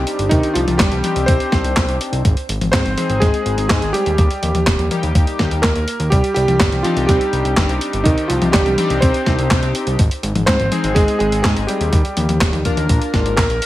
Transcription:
Already playing: G3 C4 D4 D#4 G4
0.07 closed hi-hat
0.19 G1, closed hi-hat
0.29 C2 D#3 D#4, kick, closed hi-hat
0.43 closed hi-hat
0.54 C2 F3 F4, closed hi-hat
0.67 C2, closed hi-hat, high tom
0.78 G1 G3 G4, kick, snare, clap, closed hi-hat
0.92 C2, closed hi-hat, high tom
1.04 C4 D4 D#4 G4, closed hi-hat, high tom
1.16 C2, closed hi-hat
1.26 C2 C4 C5, kick, closed hi-hat
1.40 closed hi-hat
1.52 C2, kick, snare, closed hi-hat
1.64 C2, closed hi-hat
1.76 C2 C4 D4 D#4 G4, kick, snare, clap, closed hi-hat
1.88 C2, closed hi-hat
2.01 closed hi-hat
2.12 C2, closed hi-hat
2.25 G#1, kick, closed hi-hat
2.37 closed hi-hat
2.49 G#1, closed hi-hat
2.61 G#1, closed hi-hat, high tom
2.72 G#2 C4 C5, kick, snare, clap, closed hi-hat
2.85 G#1, closed hi-hat, high tom
2.97 G#3 C4 D#4 G#4, closed hi-hat, high tom
3.09 G#1, closed hi-hat
3.20 G#1 G#3 G#4, kick, snare, closed hi-hat
3.34 closed hi-hat
3.46 G#1, closed hi-hat
3.58 G#1, closed hi-hat
3.69 G#2 G#3 C4 D#4 G#4, kick, snare, clap, closed hi-hat
3.82 G#1, closed hi-hat
3.93 G3 G4, closed hi-hat
4.06 D#2, closed hi-hat
4.18 D#2, kick, closed hi-hat
4.31 closed hi-hat
4.43 D#2, closed hi-hat, high tom
4.55 D#2, closed hi-hat, high tom
4.67 D#1, kick, snare, clap, closed hi-hat
4.79 D#2, closed hi-hat, high tom
4.91 G3 A#3 D#4 G4, closed hi-hat, high tom
5.03 D#2, closed hi-hat
5.15 D#2, kick, closed hi-hat
5.27 closed hi-hat
5.39 D#2, kick, snare, closed hi-hat
5.51 D#2, closed hi-hat
5.62 D#2 A#3 A#4, kick, snare, clap, closed hi-hat
5.76 D#2, closed hi-hat
5.88 closed hi-hat
6.00 D#2, closed hi-hat
6.10 C2 G3 G4, kick, closed hi-hat
6.24 closed hi-hat
6.34 C2 G3 G4, closed hi-hat
6.48 C2, closed hi-hat, high tom
6.60 G1, kick, snare, clap, closed hi-hat
6.72 C2, closed hi-hat, high tom
6.83 F3 C4 D4 D#4 F4 G4, closed hi-hat, high tom
6.96 C2, closed hi-hat
7.07 C2 G3 G4, kick, snare, closed hi-hat
7.21 closed hi-hat
7.33 C2, closed hi-hat
7.45 C2, closed hi-hat
7.57 G1 C4 D4 D#4 G4, kick, snare, clap, closed hi-hat
7.69 C2, closed hi-hat
7.81 closed hi-hat
7.93 G1, closed hi-hat
8.04 C2 D#3 D#4, kick, closed hi-hat
8.18 closed hi-hat
8.28 C2 F3 F4, closed hi-hat
8.42 C2, closed hi-hat, high tom
8.52 G1 G3 G4, kick, snare, clap, closed hi-hat
8.66 C2, closed hi-hat, high tom
8.78 C4 D4 D#4 G4, closed hi-hat, high tom
8.90 C2, closed hi-hat
9.01 C2 C4 C5, kick, closed hi-hat
9.14 closed hi-hat
9.26 C2, kick, snare, closed hi-hat
9.39 C2, closed hi-hat
9.51 C2 C4 D4 D#4 G4, kick, snare, clap, closed hi-hat
9.63 C2, closed hi-hat
9.75 closed hi-hat
9.87 C2, closed hi-hat
9.99 G#1, kick, closed hi-hat
10.11 closed hi-hat
10.23 G#1, closed hi-hat
10.35 G#1, closed hi-hat, high tom
10.46 G#2 C4 C5, kick, snare, clap, closed hi-hat
10.60 G#1, closed hi-hat, high tom
10.72 G#3 C4 D#4 G#4, closed hi-hat, high tom
10.84 G#1, closed hi-hat
10.95 G#1 G#3 G#4, kick, snare, closed hi-hat
11.08 closed hi-hat
11.19 G#1 G#3 G#4, closed hi-hat
11.32 G#1, closed hi-hat
11.43 G#2 G#3 C4 D#4 G#4, kick, snare, clap, closed hi-hat
11.56 G#1, closed hi-hat
11.67 G3 G4, closed hi-hat
11.80 D#2, closed hi-hat
11.93 D#2, kick, closed hi-hat
12.05 closed hi-hat
12.17 D#2, closed hi-hat, high tom
12.29 D#2, closed hi-hat, high tom
12.41 D#1, kick, snare, clap, closed hi-hat
12.53 D#2, closed hi-hat, high tom
12.65 A#3 D4 F4 A#4, kick, closed hi-hat, high tom
12.77 D#2, closed hi-hat
12.89 A#1, kick, closed hi-hat
13.02 closed hi-hat
13.14 G#1, kick, snare, closed hi-hat
13.26 G#1, closed hi-hat
13.37 A#1 A#4, kick, snare, clap, closed hi-hat
13.50 A#1, closed hi-hat
13.62 closed hi-hat

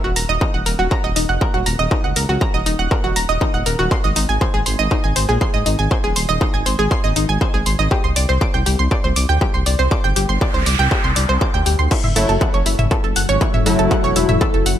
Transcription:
0.04 D#1 F#4
0.16 D#1 A#5, open hi-hat
0.29 D#1 D#5
0.41 D#4, kick
0.54 D#1 F#5
0.66 D#1 A#4, open hi-hat
0.79 D#1 F#4
0.91 A#5, kick
1.04 D#1 D#5
1.16 D#1 D#4, open hi-hat
1.29 F1 F#5
1.41 A#4, kick
1.54 D#1 F#4
1.66 D#1 A#5, open hi-hat
1.79 D#1 D#5
1.91 D#4, kick
2.04 C#2 F#5
2.16 C#2 A#4, open hi-hat
2.29 C#2 F#4
2.41 A#5, kick
2.54 D#1 D#5
2.66 D#1 D#4, open hi-hat
2.79 D#1 F#5
2.91 A#4, kick
3.04 D#1 F#4
3.16 D#1 A#5, open hi-hat
3.29 D#1 D#5
3.41 D#4, kick
3.54 D#1 F#5
3.66 D#1 A#4, open hi-hat
3.79 D#1 F#4
3.91 C6, kick
4.04 G#1 D#5
4.16 G#1 D#4, open hi-hat
4.29 G#1 G#5
4.41 C5, kick
4.54 G#1 G#4
4.66 G#1 C6, open hi-hat
4.79 G#1 D#5
4.91 D#4, kick
5.04 G#1 G#5
5.16 G#1 C5, open hi-hat
5.29 A#1 G#4
5.41 C6, kick
5.54 G#1 D#5
5.66 G#1 D#4, open hi-hat
5.79 G#1 G#5
5.91 C5, kick
6.04 D#1 G#4
6.16 D#1 C6, open hi-hat
6.29 D#1 D#5
6.41 D#4, kick
6.54 G#1 G#5
6.66 G#1 C5, open hi-hat
6.79 G#1 G#4
6.91 C6, kick
7.04 G#1 D#5
7.16 G#1 D#4, open hi-hat
7.29 G#1 G#5
7.41 C5, kick
7.54 G#1 G#4
7.66 G#1 C6, open hi-hat
7.79 G#1 D#5
7.91 G4, kick
8.04 C2 C6
8.16 C2 D5, open hi-hat
8.29 C2 C5
8.41 D6, kick
8.54 C2 G5
8.66 C2 G4, open hi-hat
8.79 C2 C6
8.91 D5, kick
9.04 C2 C5
9.16 C2 D6, open hi-hat
9.29 D2 G5
9.41 G4, kick
9.54 C2 C6
9.66 C2 D5, open hi-hat
9.79 C2 C5
9.91 D6, kick, noise sweep
10.04 G1 G5
10.16 G1 G4, open hi-hat
10.29 G1 C6
10.41 D5, kick
10.54 C2 C5
10.66 C2 D6, open hi-hat
10.79 C2 G5
10.91 G4, kick
11.04 C2 C6
11.16 C2 D5, open hi-hat
11.29 C2 C5
11.41 D6, kick
11.54 D2 G5
11.66 D2 G4, open hi-hat
11.79 D2 C6
11.91 F#3 E4 A4, kick, closed hi-hat, crash
12.04 F#1 E5, closed hi-hat, mid tom
12.16 F#1 F#3 A3 E4 A4, open hi-hat
12.29 F#1 A4, closed hi-hat
12.41 F#5, kick, closed hi-hat
12.54 F#1 C#5, closed hi-hat
12.66 F#1 E4, open hi-hat
12.79 F#1 E5, closed hi-hat, mid tom
12.91 A4, kick, closed hi-hat
13.04 F#1 A4, closed hi-hat
13.16 F#1 F#5, open hi-hat
13.29 G#1 C#5, closed hi-hat
13.41 E4, kick, closed hi-hat
13.54 F#1 E5, closed hi-hat, mid tom
13.66 F#1 F#3 A3 E4 A4, open hi-hat
13.79 F#1 A4, closed hi-hat
13.91 F#5, kick, closed hi-hat
14.04 E1 C#5, closed hi-hat
14.16 E1 F#3 A3 E4, open hi-hat
14.29 E1 E5, closed hi-hat, mid tom
14.41 A4, kick, closed hi-hat
14.54 F#1 A4, closed hi-hat
14.66 F#1 F#5, open hi-hat

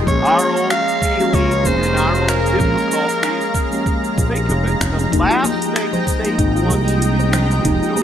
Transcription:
Already playing: G#3
0.04 A#1 F3 G#3 A#3 C#4 F5 A#5, kick
0.08 C#4 G#4 C#5, shaker
0.25 shaker
0.39 shaker
0.57 shaker
0.70 F5, finger snap, shaker
0.88 shaker
1.02 kick, shaker
1.17 F3 G#3 A#3 C#4 G4, shaker
1.33 C#2 C#5, kick, shaker
1.51 shaker
1.61 F1 F3 G#3 A#3, kick
1.65 C#4 G#4 C5, shaker
1.83 shaker
1.97 shaker
2.15 shaker
2.29 A#4, finger snap, shaker
2.46 shaker
2.56 A#1 F3 G#3 A#3, kick
2.60 C#4 G#4, shaker
2.78 shaker
2.92 shaker
3.09 shaker
3.23 finger snap, shaker
3.41 shaker
3.55 kick, shaker
3.70 F3 G#3 A#3 C#4 G4, shaker
3.86 kick, shaker
4.04 shaker
4.18 A#1, kick, shaker
4.36 shaker
4.49 F1, shaker
4.67 shaker
4.81 F1, finger snap, kick, shaker
4.99 shaker
5.09 F1 F3 G#3 A#3 D#4 D#5 G5, kick
5.13 D#4 G4, closed hi-hat, shaker
5.30 F4, shaker
5.44 G#4, high bongo, high conga, shaker
5.62 closed hi-hat, shaker
5.76 finger snap, closed hi-hat, shaker
5.93 C5, low conga, shaker
6.07 C5, kick, shaker
6.23 F3 G#3 A#3 D#4 F4, closed hi-hat, high conga, shaker
6.38 G#1 D#4, kick, closed hi-hat, shaker
6.56 F4, shaker
6.66 C2 F3 G#3 A#3 G#4, kick, high bongo
6.71 D#4 G4, shaker
6.88 closed hi-hat, shaker
7.02 closed hi-hat, shaker
7.19 C5, high conga, shaker
7.33 C5, finger snap, low conga, shaker
7.51 high bongo, shaker
7.61 F3 G#3, kick
7.65 F1 A#3 D#4 G4, closed hi-hat, shaker
7.83 F4, shaker
7.96 G#4, high bongo, high conga, shaker

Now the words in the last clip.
our own feelings and our own difficulties. Think of it. The last thing Satan wants you to do is go